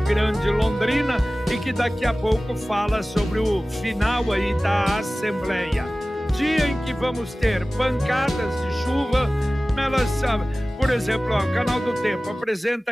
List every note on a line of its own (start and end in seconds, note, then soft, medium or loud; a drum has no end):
0.00 0.23 C#2 medium
0.00 0.33 F#4 medium
0.00 0.62 E5 medium
0.05 0.33 F#3 medium
0.05 0.34 C#4 medium
0.05 0.34 E4 medium
0.05 0.37 G#4 medium
0.05 0.62 A#4 medium
0.05 0.32 A#4 medium
0.05 closed hi-hat medium
0.33 0.57 F#1 medium
0.33 0.63 C#4 soft
0.33 0.63 E4 soft
0.33 0.62 F#4 medium
0.33 0.62 A#4 soft
0.33 0.63 A#4 medium
0.33 closed hi-hat medium
0.62 1.09 B1 medium
0.62 0.90 B2 medium
0.62 0.91 D#3 medium
0.62 0.91 F#3 medium
0.62 1.76 B3 medium
0.62 0.91 B3 medium
0.62 0.90 D#4 medium
0.62 0.88 A#4 medium
0.62 2.01 B4 loud
0.62 kick loud
0.62 closed hi-hat medium
0.62 tambourine medium
0.76 tambourine soft
0.90 1.17 F#3 soft
0.90 1.19 B3 soft
0.90 1.19 D#4 soft
0.90 2.03 D#4 medium
0.90 1.18 A#4 medium
0.90 closed hi-hat medium
0.90 tambourine soft
1.05 tambourine soft
1.18 1.42 B1 medium
1.18 1.47 F#3 medium
1.18 1.47 B3 medium
1.18 1.46 D#4 medium
1.18 1.45 A#4 medium
1.18 2.32 A#5 medium
1.18 kick medium
1.18 closed hi-hat medium
1.18 tambourine soft
1.33 tambourine soft
1.47 1.93 F#2 medium
1.47 1.76 B2 medium
1.47 1.76 D#3 medium
1.47 1.73 F#3 medium
1.47 1.75 B3 medium
1.47 1.76 D#4 medium
1.47 1.75 A#4 medium
1.47 2.32 B4 medium
1.47 snare loud
1.47 closed hi-hat medium
1.47 tambourine loud
1.75 2.03 F#3 medium
1.75 2.04 B3 medium
1.75 2.03 D#4 medium
1.75 2.33 A#4 medium
1.75 2.02 A#4 medium
1.75 closed hi-hat medium
1.90 tambourine soft
2.03 2.27 B1 medium
2.03 2.31 F#3 soft
2.03 2.32 B3 soft
2.03 2.32 D#4 medium
2.03 2.32 A#4 medium
2.03 closed hi-hat medium
2.03 tambourine soft
2.18 tambourine soft
2.31 2.55 B1 medium
2.31 2.60 B2 medium
2.31 2.60 D#3 medium
2.31 2.61 F#3 medium
2.31 2.60 B3 medium
2.31 2.59 D#4 medium
2.31 3.73 F#4 soft
2.31 2.58 A#4 medium
2.31 kick medium
2.31 closed hi-hat medium
2.59 2.86 F#3 soft
2.59 2.88 B3 soft
2.59 2.89 D#4 medium
2.59 2.88 A#4 medium
2.59 3.99 C#5 soft
2.59 closed hi-hat medium
2.88 3.16 F#3 medium
2.88 3.16 B3 medium
2.88 3.15 D#4 medium
2.88 3.15 A#4 medium
2.88 kick medium
2.88 closed hi-hat soft
3.16 3.87 B1 medium
3.16 3.46 B2 medium
3.16 3.46 D#3 medium
3.16 3.43 F#3 medium
3.16 3.44 B3 medium
3.16 3.45 D#4 medium
3.16 3.45 A#4 medium
3.16 snare medium
3.16 closed hi-hat medium
3.44 4.03 F#2 medium
3.44 3.73 F#3 medium
3.44 3.74 B3 medium
3.44 3.73 D#4 medium
3.44 3.72 A#4 medium
3.44 closed hi-hat medium
3.73 4.01 F#3 soft
3.73 4.02 B3 soft
3.73 4.02 D#4 soft
3.73 3.99 F#4 medium
3.73 4.02 A#4 medium
3.73 closed hi-hat medium
4.01 4.59 B1 medium
4.01 4.16 B2 medium
4.01 4.17 D#3 medium
4.01 4.17 F#3 medium
4.01 4.17 B3 medium
4.01 4.16 D#4 medium
4.01 5.76 F#4 medium
4.01 4.15 B4 medium
4.01 kick medium
4.01 crash medium
4.01 tambourine medium
4.16 4.46 F#3 soft
4.16 4.45 B3 soft
4.16 4.44 D#4 soft
4.16 4.43 B4 soft
4.16 tambourine soft
4.30 6.01 F#3 soft
4.30 4.61 B4 medium
4.30 closed hi-hat soft
4.30 tambourine soft
4.44 4.57 F#3 soft
4.44 4.59 B3 soft
4.44 4.59 D#4 soft
4.44 4.59 B4 soft
4.58 4.82 F#2 medium
4.58 4.87 F#3 medium
4.58 4.87 B3 medium
4.58 4.88 D#4 medium
4.58 4.88 B4 medium
4.58 4.89 C#5 medium
4.58 closed hi-hat medium
4.86 5.57 F#2 medium
4.86 5.01 B2 medium
4.86 5.02 D#3 medium
4.86 5.02 F#3 medium
4.86 5.02 B3 medium
4.86 5.01 D#4 medium
4.86 5.46 B4 medium
4.86 5.00 B4 medium
4.86 snare loud
4.86 closed hi-hat medium
4.86 tambourine medium
5.01 5.32 F#3 soft
5.01 5.30 B3 soft
5.01 5.29 D#4 soft
5.01 5.28 B4 soft
5.15 5.45 C#3 medium
5.15 closed hi-hat soft
5.15 tambourine soft
5.29 5.43 F#3 soft
5.29 5.44 B3 soft
5.29 5.44 D#4 soft
5.29 5.44 B4 soft
5.44 5.73 D#3 medium
5.44 5.72 F#3 medium
5.44 5.72 B3 medium
5.44 5.73 D#4 medium
5.44 5.75 A#4 medium
5.44 5.74 B4 medium
5.44 closed hi-hat soft
5.59 tambourine soft
5.72 6.29 E2 medium
5.72 5.87 E3 medium
5.72 5.87 F#3 medium
5.72 5.87 B3 medium
5.72 5.86 E4 medium
5.72 6.31 G#4 medium
5.72 5.84 G#4 medium
5.72 kick medium
5.72 closed hi-hat medium
5.72 tambourine medium
5.85 6.16 B3 soft
5.85 6.15 E4 soft
5.85 6.13 G#4 soft
5.85 tambourine soft
6.01 7.15 G#3 soft
6.01 closed hi-hat medium
6.01 tambourine soft
6.14 6.28 B3 soft
6.14 6.29 E4 soft
6.14 6.29 G#4 soft
6.28 6.53 B1 medium
6.28 6.56 F#3 medium
6.28 6.57 B3 medium
6.28 6.58 E4 medium
6.28 6.58 F#4 medium
6.28 6.58 G#4 medium
6.28 kick medium
6.28 closed hi-hat medium
6.57 7.28 B1 medium
6.57 6.86 D#3 medium
6.57 6.72 E3 medium
6.57 6.72 F#3 medium
6.57 6.72 B3 medium
6.57 6.72 E4 medium
6.57 7.18 E4 medium
6.57 6.70 G#4 medium
6.57 snare medium
6.57 closed hi-hat medium
6.57 tambourine loud
6.71 7.02 B3 soft
6.71 7.00 E4 soft
6.71 6.98 G#4 soft
6.86 7.15 E3 medium
6.86 closed hi-hat medium
6.86 tambourine soft
7.00 7.14 B3 soft
7.00 7.15 E4 soft
7.00 7.14 G#4 soft
7.14 7.43 F#3 soft
7.14 7.43 B3 medium
7.14 7.44 E4 medium
7.14 7.44 G#4 medium
7.14 closed hi-hat medium
7.29 tambourine soft
7.42 8.00 G#1 medium
7.42 7.57 G#2 medium
7.42 7.57 D#3 medium
7.42 7.57 F#3 medium
7.42 7.57 B3 medium
7.42 7.56 D#4 medium
7.42 7.55 G#4 medium
7.42 kick loud
7.42 closed hi-hat medium
7.42 tambourine medium
7.56 7.87 F#3 soft
7.56 7.86 B3 soft
7.56 7.84 D#4 soft
7.56 7.83 G#4 medium
7.56 tambourine soft
7.71 8.55 G#3 soft
7.71 8.01 B4 medium
7.71 closed hi-hat medium
7.71 tambourine soft
7.84 7.97 F#3 soft
7.84 7.99 B3 soft
7.84 8.00 D#4 soft
7.84 7.99 G#4 soft
7.98 8.23 D#2 medium
7.98 8.27 F#3 medium
7.98 8.27 B3 medium
7.98 8.27 D#4 medium
7.98 8.28 G#4 medium
7.98 8.29 C#5 medium
7.98 closed hi-hat medium
8.27 8.97 D#2 medium
8.27 8.42 G#2 medium
8.27 8.42 D#3 medium
8.27 8.42 F#3 medium
8.27 8.42 B3 medium
8.27 8.41 D#4 medium
8.27 9.10 F#4 medium
8.27 8.40 G#4 medium
8.27 9.12 B4 medium
8.27 snare loud
8.27 closed hi-hat medium
8.27 tambourine medium
8.41 8.72 F#3 soft
8.41 8.71 B3 soft
8.41 8.70 D#4 soft
8.41 8.68 G#4 soft
8.56 9.10 G#3 medium
8.56 closed hi-hat medium
8.56 tambourine soft
8.69 8.83 F#3 soft
8.69 8.84 B3 soft
8.69 8.85 D#4 soft
8.69 8.84 G#4 soft
8.84 9.13 F#3 soft
8.84 9.13 B3 medium
8.84 9.14 D#4 soft
8.84 9.14 G#4 medium
8.84 closed hi-hat medium
8.98 tambourine soft
9.12 9.70 C#2 medium
9.12 9.27 C#3 medium
9.12 9.27 G#3 medium
9.12 9.28 C#4 medium
9.12 9.28 E4 medium
9.12 9.94 G#4 medium
9.12 9.26 G#4 medium
9.12 kick medium
9.12 closed hi-hat medium
9.12 tambourine medium
9.27 9.57 C#4 soft
9.27 9.56 E4 soft
9.27 9.54 G#4 medium
9.41 10.25 G#3 medium
9.41 closed hi-hat medium
9.41 tambourine soft
9.55 9.70 C#4 soft
9.55 9.70 E4 soft
9.55 9.69 G#4 soft
9.69 9.93 G#1 medium
9.69 9.97 G#3 medium
9.69 9.98 C#4 medium
9.69 9.98 E4 medium
9.69 9.99 G#4 medium
9.69 kick medium
9.69 closed hi-hat soft
9.97 10.67 G#1 medium
9.97 10.12 C#3 medium
9.97 10.12 G#3 medium
9.97 10.13 C#4 medium
9.97 10.13 E4 medium
9.97 10.58 G#4 medium
9.97 10.11 G#4 medium
9.97 snare medium
9.97 closed hi-hat medium
9.97 tambourine medium
10.12 10.42 C#4 soft
10.12 10.40 E4 soft
10.12 10.38 G#4 soft
10.26 10.79 G#3 medium
10.26 closed hi-hat medium
10.40 10.54 C#4 soft
10.40 10.55 E4 soft
10.40 10.54 G#4 soft
10.54 10.82 G#3 medium
10.54 10.83 C#4 soft
10.54 10.84 E4 medium
10.54 10.84 G#4 medium
10.54 closed hi-hat soft
10.69 tambourine soft
10.82 11.40 B1 medium
10.82 10.97 B2 medium
10.82 10.97 D#3 medium
10.82 10.97 F#3 medium
10.82 10.97 B3 medium
10.82 10.97 D#4 medium
10.82 12.44 F#4 medium
10.82 10.95 B4 medium
10.82 kick medium
10.82 closed hi-hat medium
10.82 tambourine medium
10.96 11.27 F#3 soft
10.96 11.26 B3 soft
10.96 11.25 D#4 soft
10.96 11.23 B4 soft
10.96 tambourine soft
11.10 12.44 F#3 soft
11.10 11.39 B4 medium
11.10 closed hi-hat soft
11.10 tambourine soft
11.25 11.37 F#3 soft
11.25 11.39 B3 soft
11.25 11.40 D#4 soft
11.25 11.39 B4 soft
11.38 11.63 F#2 medium
11.38 11.67 F#3 soft
11.38 11.68 B3 medium
11.38 11.68 D#4 medium
11.38 11.68 B4 medium
11.38 11.68 C#5 medium
11.38 closed hi-hat medium
11.66 12.37 F#2 medium
11.66 11.82 B2 medium
11.66 11.82 D#3 medium
11.66 11.82 F#3 medium
11.66 11.82 B3 medium
11.66 11.81 D#4 medium
11.66 12.44 B4 medium
11.66 11.80 B4 medium
11.66 snare medium
11.66 closed hi-hat medium
11.66 tambourine medium
11.81 12.11 F#3 soft
11.81 12.10 B3 soft
11.81 12.10 D#4 soft
11.81 12.08 B4 soft
11.95 12.23 C#3 medium
11.95 closed hi-hat medium
12.10 12.22 F#3 soft
12.10 12.23 B3 soft
12.10 12.24 D#4 soft
12.10 12.24 B4 soft
12.23 12.44 D#3 medium
12.23 12.44 F#3 medium
12.23 12.44 B3 medium
12.23 12.44 D#4 medium
12.23 12.44 B4 medium
12.23 closed hi-hat medium
12.38 tambourine soft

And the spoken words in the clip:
Grande Londrina e que daqui a pouco fala sobre o final aí da Assembleia. Dia em que vamos ter pancadas de chuva elas, por exemplo, ó, o Canal do Tempo apresenta